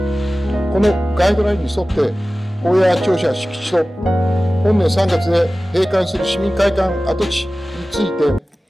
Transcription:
Already playing: C#2 D#4 F4 B4
0.44 G#3 B3
0.52 D#4 F4 D#5
0.82 D2, brush sweep, snare, hi-hat pedal
0.86 G#4 B4 F5
1.89 G#2, brush sweep, snare
2.61 B3 C#4 D#4
2.96 brush sweep, snare, hi-hat pedal
3.00 G#4 B4 D#5
3.66 snare
3.97 G#3 A#3, brush sweep
4.03 F#2 C#4 A#4 C#5 F#5
4.08 F3
5.08 brush sweep, snare, hi-hat pedal
5.13 F5
5.85 D#5
6.14 C#2, brush sweep, snare
6.19 F4 A#4 C#5
6.88 F4 C5
7.21 brush sweep, snare, hi-hat pedal
7.93 C#4 F4 A#4, muted upright bass stroke
8.28 G1 G3 A#3 C#4 F4, brush sweep

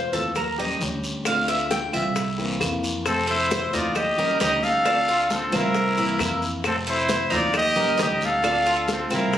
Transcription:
Already playing: C3 A3 C4 F4 C5
0.12 D#2 E3 A3 C4 F4 A4, high bongo, high conga, short guiro, maracas
0.35 A#4, muted nylon-string guitar stroke, high bongo, high conga, low conga, long guiro, claves, maracas
0.58 G3 C#4 G4 D#5, high bongo, high conga, low conga, maracas
0.81 D2 G3 C#4 G4, high bongo, low bongo, high conga, short guiro, maracas
1.04 short guiro, maracas
1.25 D3 A3 C4 F4 F5, high bongo, high conga, long guiro, claves, maracas
1.48 E5, high bongo, high conga, maracas
1.71 G5, high bongo, high conga, short guiro, maracas
1.93 C2 A3 C4 F4 E5, high bongo, high conga, short guiro, claves, maracas
2.16 muted nylon-string guitar stroke, high bongo, high conga, long guiro, maracas
2.38 E3 A#3 C4 E4, high bongo, high conga, maracas
2.60 F2 E3 A#3 C4 E4, high bongo, high conga, short guiro, claves, maracas
2.83 low bongo, short guiro, maracas
3.05 C3 A3 C4 A4, high bongo, high conga, long guiro, claves, maracas
3.27 E4 A4 C5, high conga
3.51 C5, high bongo, high conga, short guiro, maracas
3.72 D#2 E3 A3 C4 D#4 F4 D5, short guiro, maracas
3.95 G4 D#5, muted nylon-string guitar stroke, high bongo, high conga, low conga, long guiro, claves, maracas
4.18 G3 C#4 G4 A#4, high conga, low conga
4.40 D2 G3 C#4 D#4 G4 D#5, high bongo, low bongo, high conga, short guiro, maracas
4.62 A4 F5, high conga, short guiro, maracas
4.85 D3 A3 C4 D4 F4, high bongo, high conga, long guiro, claves, maracas
5.08 F4, high bongo, high conga
5.30 C4 A4, high bongo, high conga, short guiro, maracas
5.51 C2 A3 C4 F4, high bongo, high conga, short guiro, claves, maracas
5.55 E4 A#4
5.75 muted nylon-string guitar stroke, high bongo, high conga, long guiro, maracas
5.97 E3 A#3 C4 E4, high bongo, high conga, maracas
6.19 F2 E3 A#3 C4 E4, high bongo, low bongo, high conga, short guiro, claves, maracas
6.42 high conga, short guiro, maracas
6.64 C3 A3 C4 A4, high bongo, high conga, long guiro, claves, maracas
6.87 E4 A4 C5, high conga, maracas
7.09 C5, high bongo, high conga, short guiro, maracas
7.30 D#2 E3 A3 C4 D#4 F4, high conga, short guiro, maracas
7.34 F4 D5
7.54 G4 D#5, muted nylon-string guitar stroke, high bongo, high conga, low conga, long guiro, claves, maracas
7.76 G3 C#4 G4 A#4, high conga, low conga
7.98 D2 G3 C#4 D#4 G4, high bongo, low bongo, high conga, short guiro, maracas
8.02 G4 D#5
8.21 high conga, short guiro, maracas
8.25 A4 F5
8.42 D3 A3 C4 D4 F4, high bongo, high conga, long guiro, claves, maracas
8.66 F4, high bongo, high conga
8.88 C4, high bongo, high conga, short guiro, maracas
8.93 A4
9.10 C2 A3 C4 F4, high bongo, high conga, short guiro, claves, maracas
9.14 E4 A#4
9.33 muted nylon-string guitar stroke, high bongo, high conga, long guiro, maracas

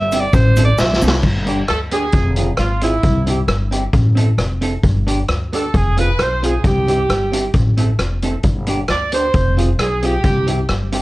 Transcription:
Already playing: G1 E5
0.12 C4 E4 G4, closed hi-hat, cabasa
0.20 D5
0.33 A1 C5, kick, closed hi-hat, cabasa
0.56 C4 E4 A4, closed hi-hat, cabasa
0.65 D5
0.78 B1 E5, snare, cabasa
0.93 snare
1.01 C2 C4 E4 A4, cabasa
1.08 snare
1.23 G1, kick, crash
1.46 B3 D4 G4, closed hi-hat
1.68 D2 A4, cross-stick, closed hi-hat
1.91 B3 D4 G4 G#4, closed hi-hat
2.12 F1, kick, closed hi-hat
2.36 C4 F4 G#4, closed hi-hat
2.57 G#1 F4, cross-stick, closed hi-hat
2.81 C4 E4 F4 G#4, closed hi-hat
3.03 C2, kick, closed hi-hat
3.27 C4 E4 G4, closed hi-hat
3.48 G1, cross-stick, closed hi-hat
3.71 C4 E4 G4, closed hi-hat
3.93 A1, kick, closed hi-hat
4.15 C4 E4 A4, closed hi-hat
4.38 F1, cross-stick, closed hi-hat
4.61 C4 E4 A4, closed hi-hat
4.83 G1, kick, closed hi-hat
5.07 B3 D4 G4, closed hi-hat
5.28 D2, cross-stick, closed hi-hat
5.53 B3 D4 G4 A4, closed hi-hat
5.74 F1 G#4, kick, closed hi-hat
5.97 C4 F4 G#4 B4, closed hi-hat
6.19 B1 C5, cross-stick, closed hi-hat
6.43 C4 F4 G#4, closed hi-hat
6.64 C2 G4, kick, closed hi-hat
6.88 C4 E4 G4, closed hi-hat
7.09 G1, cross-stick, closed hi-hat
7.32 C4 E4 G4, closed hi-hat
7.54 A1, kick, closed hi-hat
7.77 C4 E4 A4, closed hi-hat
7.99 F1, cross-stick, closed hi-hat
8.22 C4 E4 A4, closed hi-hat
8.43 G1, kick, closed hi-hat
8.67 B3 D4 G4, closed hi-hat
8.88 D2 D5, cross-stick, closed hi-hat
9.12 B3 D4 G4 C5, closed hi-hat
9.34 F1, kick, closed hi-hat
9.57 C4 F4 G#4, closed hi-hat
9.79 B1 G#4, cross-stick, closed hi-hat
10.02 C4 F4 G4 G#4, closed hi-hat
10.24 C2, kick, closed hi-hat
10.47 C4 E4 G4, closed hi-hat
10.69 G1, cross-stick, closed hi-hat
10.92 C4 E4 G4, closed hi-hat

